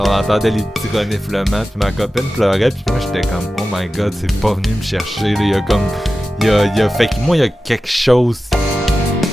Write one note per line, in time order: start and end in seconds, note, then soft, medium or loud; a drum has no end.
0.04 0.32 F1 loud
0.04 2.83 F4 medium
0.04 2.84 G4 medium
0.04 2.84 A4 medium
0.04 2.84 D#5 medium
0.04 kick loud
0.04 closed hi-hat medium
0.23 closed hi-hat medium
0.41 0.67 F1 medium
0.41 closed hi-hat medium
0.58 closed hi-hat medium
0.76 1.03 G1 medium
0.76 cross-stick loud
0.76 closed hi-hat medium
0.93 closed hi-hat soft
1.11 1.51 G1 medium
1.11 closed hi-hat medium
1.29 closed hi-hat soft
1.47 kick medium
1.47 closed hi-hat medium
1.64 closed hi-hat soft
1.82 2.08 F1 medium
1.82 kick medium
1.82 closed hi-hat medium
2.00 closed hi-hat soft
2.17 2.44 F1 medium
2.17 cross-stick loud
2.17 closed hi-hat medium
2.35 closed hi-hat soft
2.53 2.79 F#1 medium
2.53 closed hi-hat medium
2.70 closed hi-hat soft
2.87 3.14 G1 loud
2.87 3.90 G2 medium
2.87 5.66 F4 medium
2.87 5.66 G4 medium
2.87 5.66 A#4 medium
2.87 5.67 D5 medium
2.87 kick loud
2.87 closed hi-hat medium
3.06 closed hi-hat medium
3.23 kick medium
3.23 closed hi-hat medium
3.41 3.54 G2 medium
3.41 closed hi-hat medium
3.58 cross-stick loud
3.58 closed hi-hat medium
3.76 closed hi-hat soft
3.94 4.29 F2 medium
3.94 closed hi-hat medium
4.12 closed hi-hat soft
4.29 4.55 G2 medium
4.29 kick medium
4.29 closed hi-hat medium
4.47 closed hi-hat soft
4.64 kick medium
4.64 closed hi-hat medium
4.82 4.95 G1 medium
4.82 closed hi-hat soft
5.00 cross-stick loud
5.00 closed hi-hat medium
5.17 5.30 G1 medium
5.17 5.34 G5 medium
5.17 closed hi-hat soft
5.35 5.48 D#1 medium
5.35 5.51 G5 medium
5.35 5.52 A#5 medium
5.35 closed hi-hat medium
5.52 5.66 E1 medium
5.52 5.86 G5 medium
5.52 closed hi-hat soft
5.69 5.97 F1 medium
5.69 7.08 F4 medium
5.69 7.08 G4 medium
5.69 7.09 A4 medium
5.69 6.40 D#5 medium
5.69 kick loud
5.69 closed hi-hat medium
5.89 closed hi-hat medium
6.06 6.32 F1 medium
6.06 kick medium
6.06 closed hi-hat medium
6.23 closed hi-hat medium
6.41 6.67 G1 medium
6.41 6.58 D#5 soft
6.41 6.58 G5 medium
6.41 cross-stick loud
6.41 closed hi-hat medium
6.58 6.76 F5 medium
6.58 6.75 A5 medium
6.58 closed hi-hat medium
6.76 7.03 G1 loud
6.76 6.93 D#5 medium
6.76 6.93 G5 medium
6.76 closed hi-hat medium
6.94 7.28 D5 soft
6.94 7.28 F5 medium
6.94 closed hi-hat soft
7.12 kick loud
7.12 crash medium
8.52 8.79 G1 loud
8.52 9.32 G2 medium
8.52 9.32 D3 medium
8.52 9.32 F3 medium
8.52 9.32 G3 medium
8.52 9.32 G3 loud
8.52 9.32 A#3 medium
8.52 9.32 F4 medium
8.52 9.32 G4 medium
8.52 9.32 A#4 medium
8.52 9.32 D5 medium
8.52 9.32 F5 medium
8.52 kick loud
8.52 crash loud
8.71 closed hi-hat medium
8.88 9.14 G1 medium
8.88 kick medium
8.88 closed hi-hat medium
9.06 closed hi-hat medium
9.23 muted fretless electric bass stroke soft
9.23 snare loud
9.23 closed hi-hat medium
9.23 tambourine medium